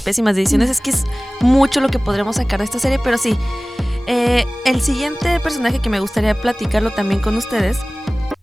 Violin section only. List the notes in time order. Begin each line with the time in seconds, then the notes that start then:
0.45 G#4 G5 C6
2.36 A#4 F5 C#6
4.03 A#4 G#5 D6
6.17 C#5 G5 D#6
8.07 C5 C6